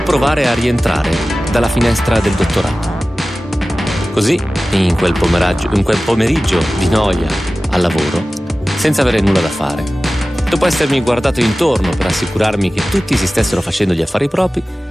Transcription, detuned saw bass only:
1.30 1.80 A1 medium
1.81 2.14 C2 medium
2.15 2.31 A1 medium
2.33 2.66 A1 loud
2.67 3.00 A1 medium
3.70 4.03 A1 loud
4.38 4.54 C2 medium
4.56 4.71 G1 loud
4.90 5.06 A1 medium
5.07 5.40 A1 loud
5.41 5.74 A1 medium
6.44 6.77 A1 loud
6.78 7.38 A1 medium
7.38 7.63 G#1 medium
13.13 13.22 A1 medium
13.38 13.54 A1 loud

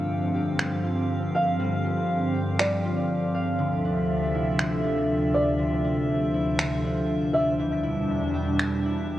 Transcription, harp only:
0.00 0.58 G3 medium
0.00 1.65 D4 medium
0.00 0.83 F4 medium
0.00 0.80 A5 medium
0.34 2.34 G4 medium
0.59 1.58 G3 medium
0.84 1.84 F4 medium
1.35 3.01 F5 medium
1.59 2.58 G3 medium
1.84 2.84 F4 medium
2.34 4.69 G4 medium
2.59 3.64 G3 medium
2.85 4.41 F4 medium
3.34 4.41 F5 medium
3.59 4.58 D3 medium
3.85 4.84 D4 medium
4.35 6.34 E4 medium
4.59 5.58 D3 medium
4.84 5.84 D4 medium
5.35 7.19 D5 medium
5.59 6.58 D3 medium
5.85 6.84 D4 medium
6.34 7.83 E4 medium
6.59 7.64 D3 medium
6.85 9.18 D4 medium
7.34 9.18 D5 medium
7.60 8.58 E3 loud
7.83 8.84 E4 medium
8.34 9.18 G4 medium
8.59 9.18 E3 medium
8.85 9.18 E4 medium

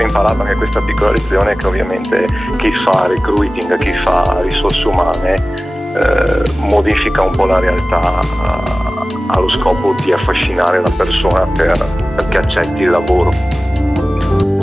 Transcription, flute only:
0.00 0.31 D6 loud
0.30 1.80 C6 loud
2.05 3.39 B5 loud
3.38 4.72 A5 loud
4.70 5.60 E5 loud
5.59 6.65 F5 loud
6.91 7.37 D6 loud
7.36 9.11 C6 loud
9.12 10.40 B5 loud
10.44 11.47 A5 loud
11.77 12.67 E5 medium
12.66 14.00 F5 loud
13.98 14.43 D6 medium

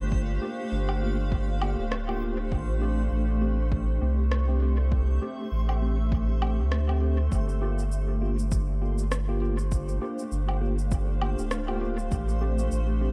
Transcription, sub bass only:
0.00 0.39 G1 loud
0.72 1.76 G1 loud
1.79 2.53 D1 medium
2.52 3.09 A1 medium
3.12 3.99 A1 loud
4.02 5.19 C2 loud
5.52 6.60 A1 loud
6.59 7.29 D2 medium
7.32 9.99 G1 medium
10.32 11.36 G1 loud
11.39 12.09 D1 medium
12.12 12.69 A1 medium
12.72 13.13 A1 loud

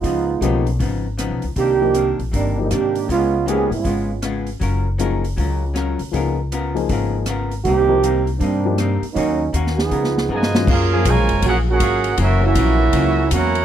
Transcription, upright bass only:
0.04 0.39 C#2 medium
0.41 0.77 B1 medium
0.80 1.27 G#1 medium
1.30 1.42 B1 medium
1.44 1.55 C#2 medium
1.56 2.14 C2 medium
2.19 2.32 A#1 medium
2.33 2.68 G1 medium
2.72 3.06 G#2 medium
3.09 3.67 C#2 medium
3.71 3.83 G#2 medium
3.85 4.57 G#1 medium
4.61 5.33 F#1 medium
5.38 5.95 C#2 medium
6.00 6.12 D2 medium
6.13 6.85 C#2 medium
6.90 7.61 G#1 loud
7.65 8.36 C2 medium
8.40 8.98 G2 medium
9.02 muted upright bass stroke soft
9.17 9.51 D#2 medium
9.54 9.89 D#2 medium
9.91 10.26 C#2 medium
10.29 10.64 G2 medium
10.67 11.03 F#2 loud
11.05 11.17 B1 loud
11.17 11.29 A#1 medium
11.29 11.41 F#1 medium
11.43 11.79 A#1 medium
11.80 12.17 G#1 medium
12.18 12.54 F#1 medium
12.56 12.92 A#1 loud
12.93 13.30 C#2 loud
13.31 13.64 E2 medium

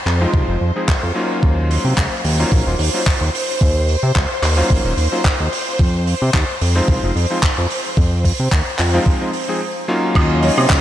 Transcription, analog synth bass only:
0.06 0.26 F2 medium
0.34 0.44 C2 medium
0.48 0.57 F1 loud
0.61 0.72 F2 loud
1.03 1.12 F2 medium
1.43 1.78 D#2 medium
1.85 1.94 C3 medium
1.98 2.08 C#2 medium
2.25 2.45 D#2 medium
2.52 2.63 A#1 medium
2.67 2.76 D#1 loud
2.79 2.90 D#2 loud
3.21 3.30 D#2 medium
3.61 3.96 D#2 loud
4.03 4.12 C3 medium
4.16 4.26 C#2 medium
4.42 4.63 D#2 medium
4.70 4.81 A#1 medium
4.85 4.94 D#1 loud
4.97 5.08 D#2 loud
5.40 5.49 D#2 medium
5.79 6.15 F2 medium
6.22 6.31 C3 loud
6.34 6.44 D#2 medium
6.62 6.81 F2 medium
6.88 6.99 C2 medium
7.03 7.12 F1 loud
7.16 7.26 F2 loud
7.58 7.67 F2 medium
7.97 8.33 F2 medium
8.40 8.49 C3 loud
8.52 8.62 D#2 medium
8.79 8.99 F2 medium
10.15 10.51 D#2 medium
10.58 10.67 C3 loud
10.70 10.80 C#2 medium

